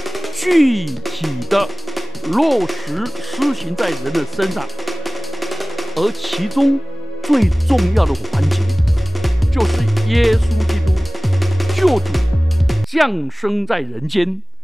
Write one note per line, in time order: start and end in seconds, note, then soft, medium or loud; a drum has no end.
0.00 1.56 D#4 medium
0.00 1.56 F#4 medium
0.00 1.56 A#4 medium
0.00 1.56 C#5 medium
0.06 snare loud
0.06 open hi-hat medium
0.15 snare loud
0.15 open hi-hat medium
0.24 snare loud
0.24 open hi-hat medium
0.33 open hi-hat medium
0.42 snare medium
0.51 snare loud
0.51 open hi-hat medium
0.88 open hi-hat medium
0.97 kick medium
1.06 snare loud
1.06 open hi-hat medium
1.24 snare loud
1.24 open hi-hat medium
1.42 kick medium
1.42 open hi-hat medium
1.51 snare loud
1.51 open hi-hat medium
1.60 7.38 E4 medium
1.60 7.38 G#4 medium
1.60 7.38 B4 medium
1.60 7.38 C#5 medium
1.60 kick loud
1.60 open hi-hat medium
1.69 snare soft
1.78 open hi-hat medium
1.87 snare medium
1.97 snare loud
1.97 open hi-hat medium
2.15 kick medium
2.15 open hi-hat medium
2.24 snare medium
2.33 open hi-hat medium
2.42 snare medium
2.51 snare medium
2.51 open hi-hat medium
2.60 snare medium
2.69 snare loud
2.69 open hi-hat medium
2.79 snare soft
2.87 open hi-hat medium
2.97 kick loud
3.06 kick loud
3.06 open hi-hat medium
3.15 snare soft
3.24 open hi-hat medium
3.33 snare medium
3.42 snare loud
3.42 open hi-hat medium
3.60 kick medium
3.60 open hi-hat medium
3.79 snare medium
3.79 open hi-hat medium
3.83 snare medium
3.83 open hi-hat medium
3.88 snare medium
3.88 open hi-hat medium
3.92 snare medium
3.92 open hi-hat medium
3.97 open hi-hat medium
4.06 snare medium
4.15 snare loud
4.15 open hi-hat medium
4.33 kick medium
4.33 open hi-hat medium
4.42 snare loud
4.42 open hi-hat medium
4.51 kick loud
4.51 open hi-hat medium
4.60 snare soft
4.69 open hi-hat medium
4.79 snare medium
4.88 snare loud
4.88 open hi-hat medium
5.06 snare loud
5.06 open hi-hat medium
5.15 snare medium
5.24 open hi-hat medium
5.33 snare medium
5.42 snare loud
5.42 open hi-hat medium
5.51 snare loud
5.51 open hi-hat medium
5.60 snare loud
5.60 open hi-hat medium
5.70 snare soft
5.78 snare loud
5.78 open hi-hat medium
5.88 snare soft
5.97 kick loud
5.97 open hi-hat medium
6.06 snare soft
6.15 open hi-hat medium
6.24 snare medium
6.33 snare loud
6.33 open hi-hat medium
6.51 kick loud
6.51 open hi-hat medium
6.60 snare soft
7.24 snare medium
7.33 snare medium
7.42 8.13 D#2 loud
7.42 12.84 D#4 medium
7.42 12.84 F#4 medium
7.42 12.84 A#4 medium
7.42 12.84 C#5 medium
7.42 kick loud
7.42 open hi-hat medium
7.51 snare soft
7.60 open hi-hat medium
7.70 snare medium
7.78 snare loud
7.78 open hi-hat medium
7.97 kick medium
7.97 open hi-hat medium
8.06 snare medium
8.15 open hi-hat medium
8.24 snare medium
8.33 9.22 F#2 medium
8.33 snare medium
8.33 open hi-hat medium
8.42 snare medium
8.51 snare loud
8.51 open hi-hat medium
8.60 snare soft
8.69 open hi-hat medium
8.79 kick loud
8.88 kick loud
8.88 open hi-hat medium
8.97 snare soft
9.06 open hi-hat medium
9.15 snare medium
9.24 9.40 A#1 medium
9.24 snare loud
9.24 open hi-hat medium
9.42 9.77 D#2 medium
9.42 kick medium
9.42 open hi-hat medium
9.60 snare medium
9.60 open hi-hat medium
9.65 snare medium
9.65 open hi-hat medium
9.69 snare medium
9.69 open hi-hat medium
9.74 snare medium
9.74 open hi-hat medium
9.79 10.32 G#2 medium
9.79 open hi-hat medium
9.88 snare medium
9.97 snare loud
9.97 open hi-hat medium
10.15 kick medium
10.15 open hi-hat medium
10.24 snare loud
10.24 open hi-hat medium
10.33 11.04 D#2 loud
10.33 kick loud
10.33 open hi-hat medium
10.42 snare soft
10.51 open hi-hat medium
10.60 snare medium
10.69 snare loud
10.69 open hi-hat medium
10.87 kick medium
10.87 open hi-hat medium
10.96 snare medium
11.05 open hi-hat medium
11.15 snare medium
11.24 12.13 F#2 medium
11.24 snare medium
11.24 open hi-hat medium
11.33 snare medium
11.42 snare loud
11.42 open hi-hat medium
11.51 snare soft
11.60 snare loud
11.60 open hi-hat medium
11.69 snare loud
11.69 open hi-hat medium
11.78 snare loud
11.78 open hi-hat medium
11.87 snare loud
11.87 open hi-hat medium
11.96 open hi-hat medium
12.06 snare medium
12.14 12.31 A#1 medium
12.14 snare loud
12.14 open hi-hat medium
12.33 12.68 D#2 medium
12.51 open hi-hat medium
12.60 kick medium
12.69 12.84 G#2 medium
12.69 snare loud
12.69 open hi-hat medium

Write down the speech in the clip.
具体的落实施行在人的身上。而其中最重要的环节，就是耶稣基督救主降生在人间，